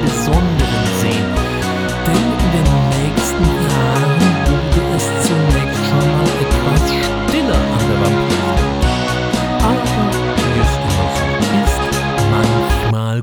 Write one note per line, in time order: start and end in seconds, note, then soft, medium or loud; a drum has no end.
0.00 0.29 A#1 medium
0.00 0.31 A#2 medium
0.00 0.31 F3 medium
0.00 0.32 A#3 medium
0.07 0.33 F3 medium
0.07 0.33 A#3 medium
0.07 0.34 F4 medium
0.07 0.33 G#4 medium
0.07 0.31 A#4 medium
0.07 snare loud
0.07 closed hi-hat medium
0.31 0.57 F#1 medium
0.31 0.57 F#2 medium
0.31 0.56 C#3 medium
0.31 0.55 F#3 medium
0.31 0.58 A#3 soft
0.31 0.58 D#4 soft
0.31 0.58 F#4 medium
0.31 kick loud
0.31 closed hi-hat medium
0.36 0.47 F#4 medium
0.56 0.82 B1 medium
0.56 0.85 B2 medium
0.56 0.85 D#3 medium
0.56 0.82 F#3 medium
0.56 0.85 B3 medium
0.56 2.63 B3 medium
0.56 0.85 D#4 medium
0.56 2.64 F#4 medium
0.56 0.85 F#4 medium
0.56 2.64 D#5 medium
0.56 kick loud
0.56 crash loud
0.61 2.64 D#4 medium
0.61 0.86 F#4 loud
0.83 1.07 F#2 medium
0.83 1.07 B2 medium
0.83 1.08 F#3 medium
0.83 1.08 B3 medium
0.83 1.11 F#4 soft
0.83 1.38 A#4 loud
0.83 closed hi-hat medium
0.88 1.11 B3 soft
0.88 1.12 D#4 soft
1.09 1.34 F#2 medium
1.09 1.34 B2 medium
1.09 1.37 D#3 soft
1.09 1.35 F#3 medium
1.09 1.37 B3 medium
1.09 snare loud
1.09 closed hi-hat medium
1.13 1.38 D#4 medium
1.13 1.37 F#4 medium
1.35 1.60 B1 medium
1.35 1.61 B2 medium
1.35 1.62 F#3 medium
1.35 1.62 B3 medium
1.35 1.63 F#4 soft
1.35 1.63 G#4 medium
1.35 kick medium
1.35 closed hi-hat medium
1.40 1.62 B3 soft
1.40 1.62 D#4 soft
1.62 1.85 F#2 medium
1.62 1.88 B2 medium
1.62 1.88 D#3 medium
1.62 1.87 F#3 loud
1.62 1.88 B3 medium
1.62 1.88 D#4 medium
1.62 1.71 F#4 medium
1.62 1.88 F#4 medium
1.62 closed hi-hat medium
1.72 2.14 F#4 medium
1.87 2.11 B1 medium
1.87 2.13 B2 medium
1.87 2.14 F#3 medium
1.87 2.15 D#4 soft
1.87 2.14 F#4 medium
1.87 closed hi-hat medium
1.91 2.14 B3 soft
2.14 2.37 B1 medium
2.14 2.37 B2 medium
2.14 2.40 D#3 medium
2.14 2.38 F#3 medium
2.14 2.40 B3 medium
2.14 2.50 D#4 medium
2.14 2.39 D#4 medium
2.14 2.38 F#4 medium
2.14 snare medium
2.14 closed hi-hat medium
2.38 2.63 C2 medium
2.38 2.63 B2 medium
2.38 2.63 F#3 medium
2.38 2.65 B3 soft
2.38 2.65 D#4 medium
2.38 2.65 F#4 medium
2.38 kick medium
2.38 closed hi-hat medium
2.65 2.88 C#2 medium
2.65 2.91 C#3 medium
2.65 2.91 F3 medium
2.65 2.91 G#3 medium
2.65 6.73 G#3 medium
2.65 2.91 C#4 loud
2.65 6.73 C#4 medium
2.65 6.73 F4 medium
2.65 2.90 F4 medium
2.65 6.74 C#5 medium
2.65 kick loud
2.65 closed hi-hat medium
2.91 3.14 G#1 medium
2.91 3.16 C#3 medium
2.91 3.16 G#3 soft
2.91 3.17 C#4 medium
2.91 3.17 F4 medium
2.91 closed hi-hat medium
3.15 3.40 C#2 medium
3.15 3.43 C#3 medium
3.15 3.42 F3 medium
3.15 3.43 G#3 medium
3.15 3.42 C#4 medium
3.15 3.56 F4 medium
3.15 3.41 F4 medium
3.15 snare loud
3.15 closed hi-hat loud
3.42 3.66 C#2 medium
3.42 3.67 C#3 medium
3.42 3.67 G#3 soft
3.42 3.67 C#4 medium
3.42 3.68 F4 soft
3.42 kick medium
3.42 closed hi-hat medium
3.55 3.67 G#4 medium
3.67 3.91 C#2 loud
3.67 3.94 C#3 medium
3.67 3.94 F3 medium
3.67 3.93 G#3 medium
3.67 3.92 C#4 medium
3.67 3.91 F4 medium
3.67 3.96 A#4 medium
3.67 closed hi-hat medium
3.92 4.18 C#3 medium
3.92 4.16 C#3 medium
3.92 4.17 G#3 soft
3.92 4.18 C#4 soft
3.92 4.19 F4 soft
3.92 4.19 G#4 loud
3.92 closed hi-hat medium
4.17 4.43 F#2 medium
4.17 4.44 C#3 medium
4.17 4.44 F3 medium
4.17 4.45 G#3 medium
4.17 4.44 C#4 medium
4.17 4.42 F4 medium
4.17 4.46 G#4 loud
4.17 snare loud
4.17 closed hi-hat medium
4.43 4.69 C#2 medium
4.43 4.71 C#3 medium
4.43 4.70 G#3 soft
4.43 4.71 C#4 soft
4.43 4.70 F4 medium
4.43 kick medium
4.43 closed hi-hat medium
4.48 4.59 F4 medium
4.70 4.95 C#2 medium
4.70 4.97 C#3 medium
4.70 4.97 F3 medium
4.70 4.97 G#3 medium
4.70 4.95 C#4 medium
4.70 4.94 F4 medium
4.70 4.97 F4 medium
4.70 kick loud
4.70 closed hi-hat medium
4.95 5.20 G#2 medium
4.95 5.22 C#3 medium
4.95 5.22 G#3 soft
4.95 5.22 C#4 soft
4.95 5.22 F4 soft
4.95 5.51 A#4 medium
4.95 closed hi-hat medium
5.21 5.45 G#2 medium
5.21 5.49 C#3 medium
5.21 5.48 F3 medium
5.21 5.49 G#3 medium
5.21 5.47 C#4 medium
5.21 5.46 F4 medium
5.21 snare loud
5.21 closed hi-hat medium
5.48 5.72 C#2 medium
5.48 5.72 C#3 medium
5.48 5.71 G#3 soft
5.48 5.72 C#4 soft
5.48 5.72 F4 medium
5.48 5.76 G#4 medium
5.48 kick medium
5.48 closed hi-hat medium
5.71 5.98 G#2 medium
5.71 5.98 C#3 medium
5.71 5.99 F3 medium
5.71 5.98 G#3 medium
5.71 5.97 C#4 medium
5.71 5.96 F4 medium
5.75 5.89 F4 medium
5.75 closed hi-hat medium
5.91 6.29 F4 medium
5.97 6.23 C#2 medium
5.97 6.25 C#3 medium
5.97 6.22 G#3 soft
5.97 6.23 C#4 medium
5.97 6.23 F4 medium
5.97 closed hi-hat medium
6.22 6.48 C#2 medium
6.22 6.50 C#3 medium
6.22 6.50 F3 medium
6.22 6.50 G#3 medium
6.22 6.49 C#4 medium
6.22 6.48 F4 medium
6.22 snare medium
6.22 closed hi-hat medium
6.28 6.51 G#4 medium
6.49 6.74 B2 medium
6.49 6.75 C#3 medium
6.49 6.74 G#3 soft
6.49 6.75 C#4 soft
6.49 6.74 F4 medium
6.49 kick medium
6.49 closed hi-hat medium
6.54 6.72 F4 medium
6.71 7.02 C#3 medium
6.71 6.78 G#4 medium
6.75 7.00 C#2 medium
6.75 7.02 F3 medium
6.75 7.02 G#3 medium
6.75 8.81 G#3 medium
6.75 7.02 C#4 medium
6.75 8.82 C#4 medium
6.75 7.00 F4 medium
6.75 8.81 F4 medium
6.75 kick loud
6.75 closed hi-hat loud
6.80 7.32 F4 medium
7.01 7.26 G#1 medium
7.01 7.27 C#3 medium
7.01 7.27 G#3 soft
7.01 7.28 C#4 soft
7.01 7.28 F4 medium
7.01 closed hi-hat medium
7.27 7.51 C#2 medium
7.27 7.50 C#3 medium
7.27 7.54 F3 medium
7.27 7.54 G#3 medium
7.27 7.54 C#4 medium
7.27 7.76 D#4 medium
7.27 7.53 F4 medium
7.27 snare loud
7.27 closed hi-hat loud
7.52 7.77 C#2 medium
7.52 7.77 C#3 medium
7.52 7.80 C#4 soft
7.52 7.80 F4 medium
7.52 kick medium
7.52 closed hi-hat medium
7.56 7.80 G#3 soft
7.78 8.02 C#2 medium
7.78 8.06 C#3 medium
7.78 8.06 F3 medium
7.78 8.06 G#3 medium
7.78 8.06 C#4 medium
7.78 8.53 F4 medium
7.78 8.04 F4 medium
7.78 closed hi-hat medium
8.04 8.29 C#3 medium
8.04 8.28 C#3 medium
8.04 8.29 G#3 soft
8.04 8.30 C#4 soft
8.04 8.31 F4 medium
8.04 closed hi-hat medium
8.29 8.54 F#2 medium
8.29 8.54 C#3 medium
8.29 8.56 F3 medium
8.29 8.57 G#3 medium
8.29 8.57 C#4 medium
8.29 8.57 F4 medium
8.29 snare loud
8.29 closed hi-hat medium
8.55 8.80 C#2 medium
8.55 8.80 C#3 medium
8.55 8.81 G#3 medium
8.55 8.84 F4 medium
8.55 8.69 G#4 loud
8.55 kick medium
8.55 snare soft
8.55 closed hi-hat medium
8.60 8.84 G#3 medium
8.60 8.84 C#4 medium
8.81 9.00 B1 medium
8.81 9.09 B2 medium
8.81 9.09 D#3 medium
8.81 10.60 F#3 medium
8.81 9.30 F#3 medium
8.81 10.61 B3 medium
8.81 9.10 B3 medium
8.81 10.61 D#4 medium
8.81 9.08 D#4 medium
8.81 9.30 F#4 loud
8.81 10.61 B4 medium
8.81 kick loud
8.81 crash loud
8.85 9.06 F#4 medium
9.08 9.26 B1 medium
9.08 9.34 B3 soft
9.08 9.34 D#4 soft
9.08 9.34 F#4 medium
9.08 closed hi-hat medium
9.32 9.51 B1 medium
9.32 9.60 B2 medium
9.32 9.83 F#3 medium
9.32 9.61 B3 medium
9.32 9.59 D#4 medium
9.32 snare loud
9.32 closed hi-hat medium
9.36 9.61 D#3 medium
9.36 9.83 D#4 medium
9.36 9.59 F#4 medium
9.58 9.77 B1 loud
9.58 9.84 B3 soft
9.58 9.85 D#4 soft
9.58 9.84 F#4 medium
9.58 kick medium
9.58 closed hi-hat medium
9.83 10.02 B1 loud
9.83 10.36 B2 medium
9.83 10.11 D#3 medium
9.83 10.32 F#3 medium
9.83 10.11 B3 medium
9.83 10.10 D#4 medium
9.83 10.09 F#4 medium
9.83 closed hi-hat medium
9.88 10.13 D#4 medium
10.10 10.28 B1 medium
10.10 10.37 B3 soft
10.10 10.37 D#4 soft
10.10 10.37 F#4 medium
10.10 closed hi-hat medium
10.33 10.63 D#2 medium
10.33 10.63 B2 medium
10.33 10.63 D#3 medium
10.33 10.60 F#3 medium
10.33 closed hi-hat medium
10.38 10.63 B3 medium
10.38 10.64 D#4 medium
10.38 10.62 F#4 loud
10.38 10.74 G#4 medium
10.38 snare loud
10.60 10.80 C#2 medium
10.60 10.85 C#3 medium
10.60 12.91 G#3 medium
10.60 10.87 C#4 medium
10.60 12.91 C#4 medium
10.60 10.89 F4 medium
10.60 12.91 F4 medium
10.60 10.87 G#4 medium
10.60 12.91 C#5 medium
10.60 kick loud
10.64 10.88 G#3 soft
10.64 10.89 C#4 medium
10.64 closed hi-hat medium
10.88 11.05 C#2 medium
10.88 11.14 C#3 loud
10.88 11.15 F3 medium
10.88 11.15 G#3 loud
10.88 11.15 C#4 medium
10.88 11.14 F4 loud
10.88 11.41 G#4 medium
10.88 closed hi-hat medium
11.14 11.32 C#2 medium
11.14 11.40 G#3 soft
11.14 11.40 C#4 medium
11.14 11.40 F4 medium
11.14 11.40 G#4 medium
11.14 11.39 C#5 loud
11.14 closed hi-hat medium
11.40 11.57 G#2 medium
11.40 11.66 C#3 medium
11.40 11.66 F3 medium
11.40 11.66 G#3 medium
11.40 11.66 C#4 medium
11.40 11.66 F4 medium
11.40 11.64 G#4 medium
11.40 11.65 A#4 loud
11.40 snare loud
11.40 closed hi-hat loud
11.65 11.83 C#2 medium
11.65 11.90 G#3 soft
11.65 11.91 C#4 medium
11.65 11.92 F4 medium
11.65 11.93 G#4 medium
11.65 11.90 G#4 medium
11.65 kick medium
11.65 closed hi-hat medium
11.81 snare soft
11.91 12.09 C#2 medium
11.91 12.43 C#3 medium
11.91 12.17 F3 soft
11.91 12.17 G#3 medium
11.91 12.17 C#4 medium
11.91 12.16 F4 medium
11.91 12.19 G#4 loud
11.91 12.15 G#4 loud
11.91 closed hi-hat loud
12.16 12.34 C#2 medium
12.16 12.43 C#4 soft
12.16 12.43 F4 medium
12.16 12.42 G#4 medium
12.16 closed hi-hat medium
12.21 12.42 G#3 soft
12.43 12.60 C#2 loud
12.43 12.69 C#3 medium
12.43 12.69 F3 medium
12.43 12.69 G#3 medium
12.43 12.69 C#4 medium
12.43 12.68 F4 medium
12.43 12.91 G#4 medium
12.43 snare loud
12.43 closed hi-hat medium
12.67 12.87 G#1 medium
12.67 12.91 C#4 medium
12.67 12.91 F4 medium
12.67 12.91 G#4 medium
12.67 12.87 G#4 medium
12.67 kick medium
12.67 closed hi-hat medium
12.72 12.91 G#3 soft